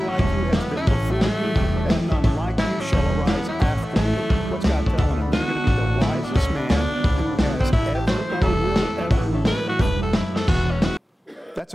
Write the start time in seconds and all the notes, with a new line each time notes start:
Already playing: A2 E4
0.06 A2 F#3 C#4 E4 C#5 E5 G5, muted upright bass stroke
0.18 E1 E2 A2 G3 C#5 E5 A5, kick, open hi-hat
0.41 C#5 E5 A5
0.53 A2 E3 F#3 A3 B3 C#4 E4 C#5 E5 G5, snare, open hi-hat
0.75 A2 F#3 C#4 E4 C#5 E5 A5, muted upright bass stroke
0.87 A1 A2 E3 C#4 C#5 E5 A5, kick, open hi-hat
1.09 A3 C#5 E5 A5
1.21 A2 E3 F#3 A3 C#4 E4 C#5 E5 F#5, snare, open hi-hat
1.42 A2 F#3 C#4 E4 C#5 E5 F#5, muted upright bass stroke
1.55 E1 E2 A2 G3 C#5 E5 G5, kick, open hi-hat
1.77 C#5 E5 A5
1.88 A2 E3 F#3 A3 C#4 E4 C#5 E5 G5, snare, open hi-hat
2.11 A2 F#3 C#4 E4 C#5 E5 A5, kick
2.24 A1 A2 E3 C#5 E5 A5, kick, open hi-hat
2.46 C#5 E5 F#5
2.58 A2 E3 F#3 A3 C#4 E4 C#5 E5 A5, snare, open hi-hat
2.80 A2 F#3 C#4 E4 C#5 E5 A5, muted upright bass stroke
2.92 E1 E2 A2 G3 C#5 E5 A5, kick, open hi-hat
3.15 C#5 E5 F#5
3.25 A2 E3 F#3 A3 B3 C#4 E4 C#5 E5 A5, snare, open hi-hat
3.48 A2 F#3 C#4 E4 C#5 E5 F#5, muted upright bass stroke
3.60 A1 A2 E3 C#4 C#5 E5 F#5, kick, open hi-hat
3.82 A3 C#5 E5 F#5, muted upright bass stroke
3.93 A1 A2 E3 F#3 A3 C#4 C#5 E5 A5, snare, open hi-hat
3.98 E4
4.17 A2 F#3 C#4 E4 C#5 E5 A5
4.29 B1 E2 A2 G3 C#5 E5 A5, kick, open hi-hat
4.52 C#5 E5 B5, muted upright bass stroke
4.63 C#2 A2 E3 F#3 A3 C#4 E4 C#5 E5 A5, snare, open hi-hat
4.86 A2 F#3 C#5 E5 A5, kick
4.98 D2 D3 A3 D5 F#5 A5, kick, open hi-hat
5.21 D5 F#5 B5
5.32 D3 A3 B3 D4 F#4 D5 A5, snare, open hi-hat
5.53 B3 F#4 D5 F#5 A5, muted upright bass stroke
5.67 A1 A2 D3 C4 D5 F#5 A5, kick, open hi-hat
5.89 D5 F#5 A5
6.00 D3 A3 B3 D4 E4 F#4 D5 F#5 A5, snare, open hi-hat
6.21 D3 B3 D4 F#4 D5 F#5 A5, muted upright bass stroke
6.34 D2 D3 A3 C#4 D5 F#5 A5, kick, open hi-hat
6.56 D4 D5 F#5 B5, muted upright bass stroke
6.69 D2 D3 A3 B3 D4 F#4 D5 F#5 A5, snare, open hi-hat
6.91 D3 B3 D4 F#4 D5 F#5 A5
7.04 C#2 A2 D3 C4 D5 F#5 B5, kick, open hi-hat
7.26 D5 F#5 B5
7.38 B1 D3 A3 B3 D4 F#4 D5 F#5 A5, snare, open hi-hat
7.60 D3 B3 C4 D5 F#5 B5, kick
7.73 A1 A2 E3 E4 C#5 E5 A5, kick, open hi-hat
7.95 G4 C#5 E5 A5
8.07 A2 E3 F#3 A3 C#4 E4 C5 C#5 E5 A5, snare, open hi-hat
8.29 A2 F#3 C#4 E4 C#5 E5 B5, muted upright bass stroke
8.42 E1 E2 A2 G3 A4 C#5 E5 A5, kick, open hi-hat
8.65 C#5 E5 A5
8.76 A2 E3 F#3 A3 C#4 E4 C#5 E5, snare, open hi-hat
8.98 A2 F#3 C#4 C#5 E5 A5, muted upright bass stroke
9.11 A1 A2 E3 C#5 E5 F#5, kick, open hi-hat
9.34 C#5 E5 A5
9.45 A2 E3 F#3 A3 C#4 E4 B4 C#5 E5 A5, snare, open hi-hat
9.66 A2 F#3 C#4 E4 F#4 C#5 E5 F#5, muted upright bass stroke
9.79 E1 G2 A2 G3 B4 C#5 E5 A5, kick, open hi-hat
10.02 A4 C#5 E5 F#5
10.13 F#2 A2 F#3 E4 C#5 E5 A5, snare, open hi-hat
10.35 A2 F#3 A4 C#5 E5 A5, muted upright bass stroke, snare
10.47 E1 E2 B2 F#4 B4 E5 G#5, kick, open hi-hat, splash
10.70 C#4 B4 E5 F#5
10.81 E2 C#3 E3 G#3 B3 E4 F#4 B4 E5 F#5, snare, open hi-hat